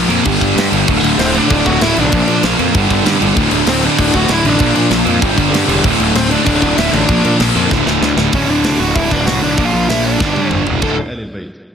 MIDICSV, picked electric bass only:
0, 0, Header, 1, 2, 480
1, 0, Start_track
1, 0, Tempo, 310720
1, 1369, Time_signature, 4, 2, 24, 8
1, 17813, End_track
2, 0, Start_track
2, 0, Title_t, "Picked electric bass"
2, 0, Program_c, 0, 34
2, 124, Note_on_c, 0, 41, 92
2, 288, Note_off_c, 0, 41, 0
2, 400, Note_on_c, 0, 31, 103
2, 553, Note_off_c, 0, 31, 0
2, 633, Note_on_c, 0, 31, 101
2, 788, Note_off_c, 0, 31, 0
2, 861, Note_on_c, 0, 43, 90
2, 1020, Note_off_c, 0, 43, 0
2, 1112, Note_on_c, 0, 31, 96
2, 1268, Note_off_c, 0, 31, 0
2, 1363, Note_on_c, 0, 26, 99
2, 1515, Note_off_c, 0, 26, 0
2, 1580, Note_on_c, 0, 26, 96
2, 1739, Note_off_c, 0, 26, 0
2, 1826, Note_on_c, 0, 26, 94
2, 2134, Note_off_c, 0, 26, 0
2, 2324, Note_on_c, 0, 26, 106
2, 2476, Note_off_c, 0, 26, 0
2, 2566, Note_on_c, 0, 26, 101
2, 2717, Note_off_c, 0, 26, 0
2, 2804, Note_on_c, 0, 26, 99
2, 2956, Note_off_c, 0, 26, 0
2, 3052, Note_on_c, 0, 35, 90
2, 3201, Note_off_c, 0, 35, 0
2, 3278, Note_on_c, 0, 34, 93
2, 3431, Note_off_c, 0, 34, 0
2, 3515, Note_on_c, 0, 46, 102
2, 3669, Note_off_c, 0, 46, 0
2, 3761, Note_on_c, 0, 34, 93
2, 3913, Note_off_c, 0, 34, 0
2, 4006, Note_on_c, 0, 41, 92
2, 4157, Note_off_c, 0, 41, 0
2, 4243, Note_on_c, 0, 31, 97
2, 4395, Note_off_c, 0, 31, 0
2, 4478, Note_on_c, 0, 31, 100
2, 4631, Note_off_c, 0, 31, 0
2, 4722, Note_on_c, 0, 43, 95
2, 4874, Note_off_c, 0, 43, 0
2, 4958, Note_on_c, 0, 31, 88
2, 5111, Note_off_c, 0, 31, 0
2, 5193, Note_on_c, 0, 26, 87
2, 5348, Note_off_c, 0, 26, 0
2, 5438, Note_on_c, 0, 26, 91
2, 5591, Note_off_c, 0, 26, 0
2, 5666, Note_on_c, 0, 26, 101
2, 5972, Note_off_c, 0, 26, 0
2, 6160, Note_on_c, 0, 26, 91
2, 6312, Note_off_c, 0, 26, 0
2, 6394, Note_on_c, 0, 26, 97
2, 6547, Note_off_c, 0, 26, 0
2, 6630, Note_on_c, 0, 26, 89
2, 6784, Note_off_c, 0, 26, 0
2, 6867, Note_on_c, 0, 33, 95
2, 7022, Note_off_c, 0, 33, 0
2, 7104, Note_on_c, 0, 34, 94
2, 7260, Note_off_c, 0, 34, 0
2, 7335, Note_on_c, 0, 46, 98
2, 7493, Note_off_c, 0, 46, 0
2, 7574, Note_on_c, 0, 34, 97
2, 7732, Note_off_c, 0, 34, 0
2, 7818, Note_on_c, 0, 41, 93
2, 7975, Note_off_c, 0, 41, 0
2, 8069, Note_on_c, 0, 31, 101
2, 8223, Note_off_c, 0, 31, 0
2, 8304, Note_on_c, 0, 31, 104
2, 8459, Note_off_c, 0, 31, 0
2, 8526, Note_on_c, 0, 43, 95
2, 8686, Note_off_c, 0, 43, 0
2, 8776, Note_on_c, 0, 28, 91
2, 8933, Note_off_c, 0, 28, 0
2, 9023, Note_on_c, 0, 26, 94
2, 9177, Note_off_c, 0, 26, 0
2, 9263, Note_on_c, 0, 26, 94
2, 9417, Note_off_c, 0, 26, 0
2, 9496, Note_on_c, 0, 26, 99
2, 9802, Note_off_c, 0, 26, 0
2, 9985, Note_on_c, 0, 26, 101
2, 10138, Note_off_c, 0, 26, 0
2, 10232, Note_on_c, 0, 26, 101
2, 10383, Note_off_c, 0, 26, 0
2, 10469, Note_on_c, 0, 26, 96
2, 10621, Note_off_c, 0, 26, 0
2, 10699, Note_on_c, 0, 33, 96
2, 10854, Note_off_c, 0, 33, 0
2, 10951, Note_on_c, 0, 34, 91
2, 11101, Note_off_c, 0, 34, 0
2, 11196, Note_on_c, 0, 46, 94
2, 11345, Note_off_c, 0, 46, 0
2, 11428, Note_on_c, 0, 34, 97
2, 11580, Note_off_c, 0, 34, 0
2, 11673, Note_on_c, 0, 41, 89
2, 11823, Note_off_c, 0, 41, 0
2, 11915, Note_on_c, 0, 26, 97
2, 12064, Note_off_c, 0, 26, 0
2, 12144, Note_on_c, 0, 26, 99
2, 12296, Note_off_c, 0, 26, 0
2, 12374, Note_on_c, 0, 38, 102
2, 12530, Note_off_c, 0, 38, 0
2, 12611, Note_on_c, 0, 26, 99
2, 12767, Note_off_c, 0, 26, 0
2, 12872, Note_on_c, 0, 26, 83
2, 13088, Note_off_c, 0, 26, 0
2, 13098, Note_on_c, 0, 26, 91
2, 13326, Note_off_c, 0, 26, 0
2, 13335, Note_on_c, 0, 38, 84
2, 13569, Note_off_c, 0, 38, 0
2, 13581, Note_on_c, 0, 26, 87
2, 13812, Note_off_c, 0, 26, 0
2, 13828, Note_on_c, 0, 26, 92
2, 14057, Note_off_c, 0, 26, 0
2, 14072, Note_on_c, 0, 26, 89
2, 14295, Note_off_c, 0, 26, 0
2, 14304, Note_on_c, 0, 36, 96
2, 14535, Note_off_c, 0, 36, 0
2, 14558, Note_on_c, 0, 35, 80
2, 14783, Note_off_c, 0, 35, 0
2, 14796, Note_on_c, 0, 34, 91
2, 15022, Note_off_c, 0, 34, 0
2, 15030, Note_on_c, 0, 34, 81
2, 15260, Note_off_c, 0, 34, 0
2, 15274, Note_on_c, 0, 34, 89
2, 15729, Note_off_c, 0, 34, 0
2, 15761, Note_on_c, 0, 31, 81
2, 15967, Note_off_c, 0, 31, 0
2, 15976, Note_on_c, 0, 43, 86
2, 16210, Note_off_c, 0, 43, 0
2, 16219, Note_on_c, 0, 31, 86
2, 16457, Note_off_c, 0, 31, 0
2, 16479, Note_on_c, 0, 28, 77
2, 16708, Note_off_c, 0, 28, 0
2, 16723, Note_on_c, 0, 26, 81
2, 16948, Note_off_c, 0, 26, 0
2, 17813, End_track
0, 0, End_of_file